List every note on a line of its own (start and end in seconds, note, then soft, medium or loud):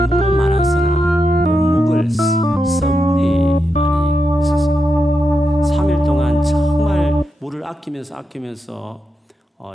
0.00 0.31 A#1 medium
0.12 0.21 F4 medium
0.21 0.58 G4 loud
0.32 0.68 C2 medium
0.59 0.95 F4 medium
0.68 1.04 D2 medium
0.96 1.45 F4 medium
1.04 1.40 E2 medium
1.40 1.77 F2 medium
1.46 2.01 D#4 medium
1.77 2.14 A#2 medium
2.15 2.52 A2 medium
2.15 2.43 E4 medium
2.43 2.56 D4 medium
2.54 2.66 G2 medium
2.54 2.79 C4 medium
2.67 2.80 F2 medium
2.80 2.92 D2 medium
2.80 3.58 C#4 medium
2.92 3.32 F2 medium
3.33 3.74 E2 medium
3.75 7.21 D2 medium
3.75 7.22 D4 medium